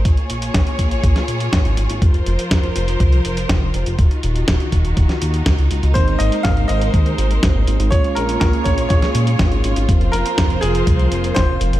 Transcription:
<<
  \new Staff \with { instrumentName = "Grand piano" } { \time 4/4 \key bes \minor \tempo 4 = 122 r1 | r1 | r1 | c''8 ees''8 f''8 ees''2~ ees''8 |
des''8 bes'8 bes'8 des''8 des''4. r8 | r8 bes'4 aes'4. c''4 | }
  \new Staff \with { instrumentName = "String section" } { \time 4/4 \key bes \minor << { <bes aes' des''>1 | <f bes' c''>1 | <ees ges'>1 | <aes bes' c''>1 |
<bes aes' des''>1 | <f bes' c''>1 | } \\ { f'1~ | f'1 | ees'1~ | ees'1 |
f'1~ | f'1 | } >> }
  \new Staff \with { instrumentName = "Analog polysynth" } { \time 4/4 \key bes \minor r1 | r1 | r1 | <aes bes c' ees'>4. <aes bes c' ees'>2 <aes bes c' ees'>8 |
<aes bes des' f'>4. <aes bes des' f'>2 <aes bes des' f'>8 | <f bes c' f'>4. <f bes c' f'>2 <f bes c' f'>8 | }
  \new Staff \with { instrumentName = "Analog synth bass" } { \clef bass \time 4/4 \key bes \minor bes,,16 r16 bes,,8 bes,,16 r16 bes,,8 bes,,16 r16 bes,8 aes,,16 aes,,16 aes,,16 aes,,16 | f,,8 f,,16 r16 f,,8 f,,8 c,8 f,,8 f,,16 f,,16 f,,16 f,,16 | ees,,16 r16 ees,,8 ees,,16 r16 ees,,8 ees,,16 r16 ees,8 des,16 des,16 des,16 des,16 | aes,,8 aes,,16 r16 aes,,8 aes,,8 ees,8 aes,,8 aes,,16 aes,,16 aes,,16 aes,,16 |
bes,,16 r16 bes,,8 bes,,16 r16 bes,,8 bes,,16 r16 bes,8 aes,,16 aes,,16 aes,,16 aes,,16 | f,,8 f,,16 r16 f,,8 f,,8 c,8 f,,8 f,,16 f,,16 f,,16 f,,16 | }
  \new DrumStaff \with { instrumentName = "Drums" } \drummode { \time 4/4 <hh bd>16 hh16 hh16 hh16 <hh bd sn>16 hh16 <hh bd>16 hh16 <hh bd>16 <hh sn>16 hh16 hh16 <hh bd sn>16 hh16 hh16 hh16 | <hh bd>16 hh16 hh16 hh16 <hh bd sn>16 hh16 hh16 hh16 <hh bd>16 hh16 hh16 hh16 <hh bd sn>8 hh16 hh16 | <hh bd>16 hh16 hh16 hh16 <hh bd sn>16 hh16 <hh bd>16 hh16 <hh bd>16 <hh sn>16 hh16 hh16 <hh bd sn>16 hh16 hh16 hh16 | <hh bd>16 hh16 hh16 hh16 <hh bd sn>16 hh16 hh16 hh16 <hh bd>16 hh16 hh16 hh16 <hh bd sn>8 hh16 hh16 |
<hh bd>16 hh16 hh16 hh16 <hh bd sn>16 hh16 <hh bd>16 hh16 <hh bd>16 <hh sn>16 hh16 hh16 <hh bd sn>16 hh16 hh16 hh16 | <hh bd>16 hh16 hh16 hh16 <hh bd sn>16 hh16 hh16 hh16 <hh bd>16 hh16 hh16 hh16 <hh bd sn>8 hh16 hh16 | }
>>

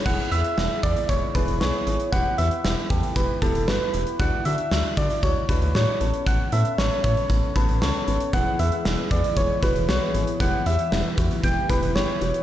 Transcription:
<<
  \new Staff \with { instrumentName = "Soft synth lead" } { \time 4/4 \key e \mixolydian \tempo 4 = 116 fis''8 e''4 d''8 cis''8 b'8 cis''4 | fis''8 e''4 g'8 b'8 a'8 b'4 | fis''8 e''4 d''8 cis''8 b'8 cis''4 | fis''8 e''8 cis''8 cis''4 b'8 cis''4 |
fis''8 e''4 d''8 cis''8 b'8 cis''4 | fis''8 e''4 r8 g''8 b'8 cis''4 | }
  \new Staff \with { instrumentName = "String machine" } { \time 4/4 \key e \mixolydian << { r1 | r1 | r1 | r1 |
<gis' b'>1 | <g' b'>1 | } \\ { r1 | r1 | r1 | r1 |
<e e'>1~ | <e e'>1 | } >> }
  \new Staff \with { instrumentName = "Grand piano" } { \time 4/4 \key e \mixolydian <b e' gis'>8 <b e' gis'>8 <b e' gis'>8 <b e' gis'>8 <b e' gis'>8 <b e' gis'>8 <b e' gis'>8 <b e' gis'>8 | <b e' g'>8 <b e' g'>8 <b e' g'>8 <b e' a'>8 <b e' g'>8 <b e' g'>8 <b e' fis'>8 <b e' g'>8 | <d' e' fis'>8 <d' e' fis'>8 <d' e' fis'>8 <d' e' fis'>8 <d' e' fis'>8 <d' e' fis'>8 <d' e' fis'>8 <b cis' a'>8~ | <b cis' a'>8 <b cis' a'>8 <b cis' a'>8 <b cis' a'>8 <b cis' a'>8 <b cis' a'>8 <b cis' a'>8 <b cis' a'>8 |
<b e' gis'>8 <b e' gis'>8 <b e' gis'>8 <b e' gis'>8 <b e' gis'>8 <b e' fis'>8 <b e' fis'>8 <b e' gis'>8 | <b e' g'>8 <b e' g'>8 <b e' g'>8 <b e' fis'>8 <b e' g'>8 <b e' g'>8 <b e' g'>8 <b e' fis'>8 | }
  \new Staff \with { instrumentName = "Analog synth bass" } { \clef bass \time 4/4 \key e \mixolydian e,,16 r16 e,16 r16 e,,16 r16 e,16 r16 e,,16 r16 e,,16 e,,16 b,,16 r16 gis,,16 r16 | e,,16 r16 e,16 r16 e,,16 r16 e,16 r16 e,,16 r16 e,,16 e,,16 g,,16 r16 e,,16 r16 | d,16 r16 d16 r16 d,16 r16 d16 r16 d,16 r16 d,16 d,16 a,16 r16 a,,16 r16 | a,,16 r16 a,16 r16 a,,16 r16 a,16 r16 a,,16 r16 a,,16 a,,16 cis,16 r16 gis,,16 r16 |
e,,16 r16 e,16 r16 e,,16 r16 e,16 r16 e,,16 r16 e,,16 e,,16 b,,16 r16 gis,,16 r16 | e,,16 r16 e,16 r16 e,,16 r16 e,16 r16 e,,16 r16 e,,16 e,,16 g,,16 r16 e,,16 r16 | }
  \new DrumStaff \with { instrumentName = "Drums" } \drummode { \time 4/4 <cymc bd>8 hh16 hh16 sn8 <hh bd>16 hh16 <hh bd>8 <hh bd>16 hh16 sn8 hh16 hh16 | <hh bd>8 hh16 hh16 sn8 <hh bd>16 hh16 <hh bd>8 <hh bd>16 hh16 sn8 hh16 hh16 | <hh bd>8 hh16 hh16 sn8 <hh bd>16 hh16 <hh bd>8 <hh bd>16 hh16 sn8 hh16 hh16 | <hh bd>8 hh16 hh16 sn8 <hh bd>16 hh16 <hh bd>8 <hh bd>16 hh16 sn8 hh16 hh16 |
<hh bd>8 hh16 hh16 sn8 <hh bd>16 hh16 <hh bd>8 <hh bd>16 hh16 sn8 hh16 hh16 | <hh bd>8 hh16 hh16 sn8 <hh bd>16 hh16 <hh bd>8 <hh bd>16 hh16 sn8 hh16 hh16 | }
>>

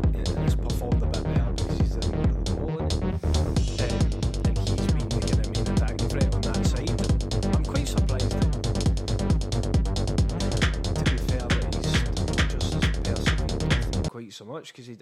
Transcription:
<<
  \new Staff \with { instrumentName = "Acid bass" } { \clef bass \time 4/4 \key g \minor \tempo 4 = 136 ees,16 r16 f,16 ees16 bes,16 r16 ges,16 r16 ees16 ees,16 ees,16 ees16 bes,16 ees,16 ges,16 ees16 | ees,16 r16 f,16 ees16 bes,16 r16 ges,16 r16 ees16 ees,16 ees,16 ges16 ees,16 ees,16 ees,,16 f,16 | g,16 r16 a,16 g16 d16 r16 bes,16 r16 g16 g,16 g,16 g16 d16 g,16 bes,16 g16 | g,16 r16 a,16 g16 d16 r16 bes,16 r16 g16 g,16 g,16 g16 d16 g,16 bes,16 g16 |
g,16 r16 a,16 g16 d16 r16 bes,16 r16 g16 g,16 g,16 g16 d16 g,16 bes,16 g16 | g,16 r16 a,16 g16 d16 r16 bes,16 r16 g16 g,16 g,16 g,,16 g,16 fis16 g16 bes,16 | ees,16 r16 f,16 ees16 ees16 r16 ges,16 r16 ees16 ees,16 ees,16 ees16 bes,16 ees,16 ges,16 ees16 | ees,16 r16 f,16 ees16 ees16 r16 ges,16 r16 ees16 ees,16 ees,16 ees16 bes,16 ees,16 ges,16 ees16 | }
  \new Staff \with { instrumentName = "Analog synth bass" } { \clef bass \time 4/4 \key g \minor r16 ees,,16 ees,,16 ees,,16 r16 ees,,16 ees,,16 ees,,16 r16 ees,16 ees,,16 ees,,16 r16 ees,,16 ees,,16 ees,,16 | r16 ees,,16 ees,,16 ees,,16 r16 ees,,16 ees,,16 ees,,16 r16 ees,16 ees,,16 f,,16 r16 ees,,16 ees,16 ees,,16 | r16 g,,16 g,,16 g,,16 r16 g,,16 g,,16 g,,16 r16 g,16 g,,16 g,,16 r16 g,,16 g,,16 g,,16 | r16 g,,16 g,,16 g,,16 r16 g,,16 g,,16 g,,16 r16 g,16 g,,16 g,,16 r16 g,,16 g,,16 g,,16 |
r16 g,,16 g,,16 g,,16 r16 g,,16 g,,16 g,,16 r16 g,16 g,,16 g,,16 r16 g,,16 g,,16 g,,16 | r16 g,,16 g,,16 g,,16 r16 g,,16 g,,16 g,,16 r16 g,16 g,,16 g,,16 r16 g,,16 g,,16 g,,16 | r16 ees,,16 ees,,16 ees,,16 r16 ees,,16 ees,,16 ees,,16 r16 ees,16 ees,,16 ees,,16 r16 ees,,16 ees,,16 ees,,16 | r16 ees,,16 ees,,16 ees,,16 r16 ees,,16 ees,,16 ees,,16 r16 ees,16 ees,,16 ees,,16 r16 ees,,16 ees,,16 ees,,16 | }
  \new DrumStaff \with { instrumentName = "Drums" } \drummode { \time 4/4 bd8 hho8 bd8 <hho bd>8 bd8 hho8 bd8 hho8 | bd8 hho8 bd8 hho8 r8 hho8 r8 hho8 | <cymc hh bd>16 hh16 hho16 hh16 <hh bd>16 hh16 <hho bd>16 hh16 <hh bd>16 hh16 hho16 hh16 <hh bd>16 hh16 hho16 hh32 hh32 | <hh bd>16 hh16 hho16 hh16 <hh bd>16 hh16 hho16 hh16 <hh bd>16 hh16 hho16 hh16 <hh bd>16 hh16 hho16 hh32 hh32 |
<hh bd>16 hh16 hho16 hh16 <hh bd>16 hh16 <hho bd>16 hh16 <hh bd>16 hh16 hho16 hh16 <hh bd>16 hh16 hho16 hh32 hh32 | <hh bd>16 hh16 hho16 hh16 <hh bd>16 hh16 hho16 hh16 <hh bd>16 hh16 hho16 hh16 <hh bd>16 hh16 hho16 hh32 hh32 | <hc hh bd>16 hh16 hho16 hh16 <hc hh bd>16 hh16 <hho bd>16 hh16 <hc hh bd>16 hh16 hho16 hh16 <hc hh bd>16 hh16 hho16 hh32 hh32 | <hc hh bd>16 hh16 hho16 hh16 <hc hh bd>16 hh16 hho16 hh16 <hc hh bd>16 hh16 hho16 hh16 <hc hh bd>16 hh16 hho16 hh16 | }
>>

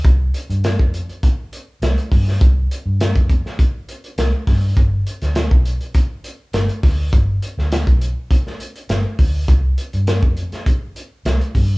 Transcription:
<<
  \new Staff \with { instrumentName = "Fingered electric bass" } { \clef bass \time 4/4 \key g \phrygian \tempo 4 = 102 c,8 r16 g,8 f,8 r4 r16 c,16 r16 g,8 | c,8 r16 g,8 r4. r16 c,16 r16 g,8 | g,,8 r16 d,8 b,,8 r4 r16 g,,16 r16 d,8 | g,,8 r16 d,8 b,,8 r4 r16 g,,16 r16 d,8 |
c,8 r16 g,8 f,8 r4 r16 c,16 r16 g,8 | }
  \new DrumStaff \with { instrumentName = "Drums" } \drummode { \time 4/4 <hh bd>8 hh16 hh16 <hh sn>16 bd16 hh16 hh16 <hh bd>8 hh8 <hh sn>16 hh16 <hho bd>16 sn16 | <hh bd>8 hh8 <hh sn>16 <hh bd>16 <hh bd>16 sn16 <hh bd>8 hh16 hh16 <hh sn>8 <hho bd sn>8 | <hh bd>8 hh16 <hh sn>16 <hh sn>16 bd16 hh16 hh16 <hh bd>8 hh8 <hh sn>16 hh16 <hho bd sn>8 | <hh bd>8 hh16 sn16 <hh sn>16 <hh bd>16 hh8 <hh bd>16 sn16 hh16 hh16 <hh sn>8 <hho bd>8 |
<hh bd>8 hh16 hh16 <hh sn>16 bd16 hh16 <hh sn>16 <hh bd>8 hh8 <hh sn>16 hh16 <hho bd>8 | }
>>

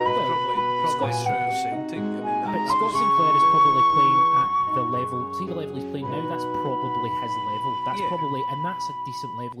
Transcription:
<<
  \new Staff \with { instrumentName = "Flute" } { \time 3/4 \key b \major \tempo 4 = 118 b''4 b''4 gis''8 fis''8~ | fis''8 r4 gis''8 ais''8 bis''8 | cis'''2.~ | cis'''2 r4 |
b''2.~ | b''2. | }
  \new Staff \with { instrumentName = "Steel-string acoustic guitar" } { \time 3/4 \key b \major << { b'8 fis'8 b'8 fis'4. | fis'8 dis'8 fis'8 dis'4. | gis'8 e'8 gis'8 e'4. | fis'8 dis'8 gis'8 cis'8 gis'8 cis'8 |
<fis b dis' fis'>2.~ | <fis b dis' fis'>2. | } \\ { b,4 b4 ais,8 b,8 | bis,4 gis4 gis4 | cis4 e4 dis8 e8 | fis,4 fis,4 fis4 |
b,2.~ | b,2. | } >> }
>>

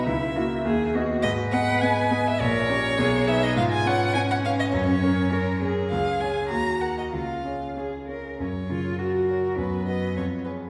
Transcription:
<<
  \new Staff \with { instrumentName = "Violin" } { \time 2/4 \key gis \minor \tempo 4 = 102 e''4. r8 | dis''8 fis''8 gis''8. e''16 | des''4. e''16 dis''16 | \key fis \major eis''16 gis''16 fis''8 gis''16 fis''16 eis''16 dis''16 |
cis''4. r8 | eis''8 gis''8 ais''8 fis''16 dis''16 | eis''4 r4 | cis''4 ais'4 |
b'8 dis''8 cis''8 b'8 | }
  \new Staff \with { instrumentName = "Grand piano" } { \time 2/4 \key gis \minor cis,8 <ais e' e''>8 dis,8 <b fis' dis''>8 | gis,8 <b gis' dis''>8 <b gis' dis''>8 <b gis' dis''>8 | bes,,8 <des' g' des''>8 b,,8 <dis' gis' b'>8 | \key fis \major gis,8 <cis' b' cis''>8 <cis' b' cis''>8 <cis' b' cis''>8 |
fis,8 <cis' ais' cis''>8 <cis' ais' cis''>8 <cis' ais' cis''>8 | cis,8 <cis' gis' cis''>8 dis,8 <fis' ais'>8 | cis,8 <cis' gis' cis''>8 <cis' gis' cis''>8 <cis' gis' cis''>8 | fis,8 cis8 fis'8 cis''8 |
fis,8 <fis' b'>8 eis,8 <gis' cis''>8 | }
  \new Staff \with { instrumentName = "Cello" } { \time 2/4 \key gis \minor e'8 fis'8 gis'8 fis'8 | b'2 | bes'4 gis'4 | \key fis \major eis'4 cis'4~ |
cis'4 ais'8 gis'8~ | gis'4 fis'4 | eis'4 gis'8 ais'8 | cis'8 eis'8 fis'4 |
b4. r8 | }
>>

